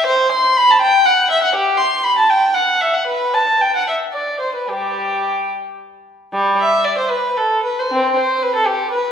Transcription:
violin
0.06 C5
0.32 C6
0.57 B5
0.71 A5
0.81 G5
1.05 F#5
1.30 E5
1.43 F#5
1.55 G4
1.78 C6
2.04 B5
2.18 A5
2.30 G5
2.54 F#5
2.81 E5
2.94 F#5
3.07 B4
3.34 A5
3.61 G5
3.76 F#5
3.88 E5
4.13 D5
4.40 C5
4.55 B4
4.69 G3 G4
6.33 G3
6.60 E5
6.84 D5
6.98 C5
7.10 B4
7.37 A4
7.63 B4
7.79 C5
7.91 C4
8.17 C5
8.43 B4
8.55 A4
8.66 G4
8.91 B4

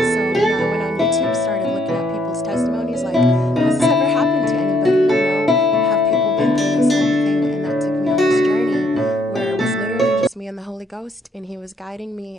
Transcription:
steel-string acoustic guitar
Already playing: E2 E3 A4
0.35 A4
0.59 E3
0.99 E4
1.23 A2
1.64 C#4
1.88 E3
2.52 E2
2.93 C#4
3.14 B2 E4
3.56 C#3 D#4
3.79 D3 E4
4.20 D4
4.43 A3
4.85 F#4
5.08 A2 A4
5.48 E4
5.73 A3
6.13 E4
6.38 D3 B3
6.58 D4
6.77 B3
6.90 D4
7.01 A3
7.42 D4
7.65 A2
8.06 E4
8.18 F#4
8.30 A3
8.72 D4
8.96 A2
9.35 G4
9.59 A3 A4
9.99 C#5
10.23 C#5

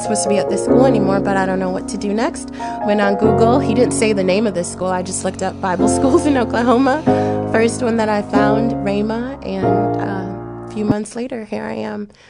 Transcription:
upright piano
Already playing: A#1 A#2 A#3 F4 G#4 C#5 D#5 G#5
0.05 C5 F5
0.26 G#4 C#5
0.47 F4 A#4
0.67 C#2 C#3 B3 F4 G#4 C#5
2.59 F5 A#5
2.81 D#5 G#5
3.02 B4 F5
3.22 F#1 F#2 C#4 F#4 A#4 F5
5.79 F1 F2 C4 F4 A4 F5
7.06 G#1 G#2 D#4 G#4 C5 F#5
8.34 C#2 C#3 C#4 G#4 C5 F5
9.62 A#1 A#2 D4 G#4 A#4 F5
10.88 C#4 F4

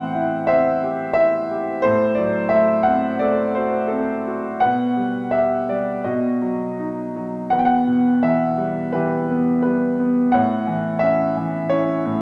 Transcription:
grand piano
Already playing: A2 E3 C4 C5 F#5 G5
0.15 E4
0.47 C4 C5 E5
0.83 G4
1.13 E4 E5
1.51 G4
1.82 A2 A4 C5
2.15 F#3 D5
2.49 E5
2.53 A3
2.83 F#5
2.87 C4
3.19 A3 A4 D5
3.55 F#4 C5
3.88 C4 A4
4.27 F#4
4.60 B2 B4 F#5
4.97 G3
5.31 G4 E5
5.69 G3 D5
6.04 B2 F#4 D#5
6.42 F#3
6.79 D#4
7.16 F#3
7.50 E2 B4 F#5
7.59 G5
7.65 F#5
7.87 B2
8.23 E3 E5
8.58 G3
8.92 E3 G4 B4
9.30 B3
9.62 G3 B4
9.99 B3
10.32 A2 C#5 F#5
10.67 E3
10.99 E5
11.03 C#4
11.37 E3
11.69 C#4 E4 C#5
12.05 A2

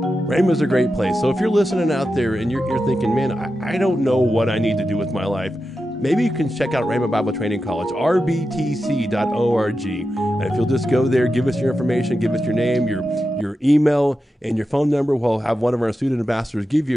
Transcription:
marimba
0.03 C#3 F#4 F#5
0.19 F#3
0.37 G#3 F4 F5
0.55 F#3
0.71 B3 D#4 D#5
0.86 F#3
1.04 B3 G#4 G#5
1.20 F#3
1.37 B3 F#4 F#5
1.54 A#3
1.70 B3 F4 F5
1.87 F#3
2.05 F2 G4 G5
2.21 C3
2.38 C#3
2.55 C3 C5 C6
2.70 G#3 A#4 A#5
2.88 C3
3.04 G#3 G#4 G#5
3.21 C3
3.38 A#3 G4 G5
3.56 G#3
3.73 A#3 F4 F5
3.90 C3
4.07 G#2 D#4 D#5
4.14 D#4 D#5
4.21 D#3 D#4 D#5
4.28 D#4 D#5
4.35 D#4 D#5
4.40 F3 D#5
4.44 D#4
4.50 D#4 D#5
4.56 D#3 D#4 D#5
4.63 D#4 D#5
4.71 A#3 D#4 D#5
4.79 D#4 D#5
4.87 D#3 D#4 D#5
4.94 D#4 D#5
5.01 D#5
5.07 A#3
5.24 D#3
5.41 C4
5.60 A#3
5.77 C4 F4 F5
5.95 D#3
6.11 D#3 F#4 F#5
6.29 A#3
6.47 C4
6.65 A#3 A#4 A#5
6.82 C#4 G#4 G#5
6.98 A#3
7.15 C#4 F#4 F#5
7.32 A#3
7.50 F4
7.67 D#4 G#4 G#5
7.82 F4 A#4 A#5
7.99 A#3
8.16 C#3 F#4 F#5
8.33 G#3
8.50 A#3 F4 F5
8.67 G#3
8.83 B3 D#4 D#5
9.01 G#3
9.18 B3 G#4 G#5
9.34 G#3
9.51 D#4 F#4 F#5
9.67 C#4
9.84 D#4
10.00 G#3
10.17 G#2 G#4 G#5
10.34 D#3
10.50 F3 F#4 F#5
10.68 D#3
10.84 A#3 F4 F5
11.01 D#3
11.18 A#2 D#4 D#5
11.36 F3
11.54 F#3 C#4 C#5
11.71 F3
11.90 G#3 F4 F5
12.09 F3
12.26 D#3 D#4 D#5
12.33 D#4 D#5
12.40 F#3 D#5
12.44 D#4 D#5
12.52 D#4 D#5
12.60 G#3 D#4 D#5
12.67 D#4 D#5
12.74 D#4 D#5
12.81 F#3 D#5
12.86 D#4 D#5
12.95 D#4 D#5
12.99 C4 D#4 D#5
13.11 D#4 D#5
13.17 F#3 D#4 D#5
13.25 D#4 D#5
13.32 D#5
13.37 C4 D#4

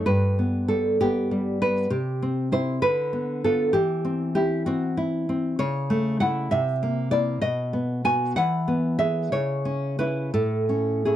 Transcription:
nylon-string guitar
0.06 G2 B4
0.39 B3
0.68 G3 A4
1.01 B3 G4
1.31 G3
1.62 B3 B4
1.90 C3 G4
2.22 C4
2.52 C4 E4 C5
2.82 D3 B4
3.13 B3
3.44 B3 F4 A4
3.73 E3 G4
4.05 C4
4.35 E4 G4
4.66 C4 F#4
4.97 E4
5.29 C4
5.59 C#3 C#5
5.90 A3
6.20 A3 E4 F#5
6.51 C3 E5
6.83 A#3
7.11 A#3 E4 D5
7.42 B2 D#5
7.73 B3
8.04 B3 F#4 G#5
8.36 E3 F#5
8.68 B3
8.99 B3 G#4 E5
9.32 C#3 C#5
9.65 C#4
9.99 C#4 E4 B4
10.34 A2 A4
10.69 C#4
11.05 C#4 E4 G#4

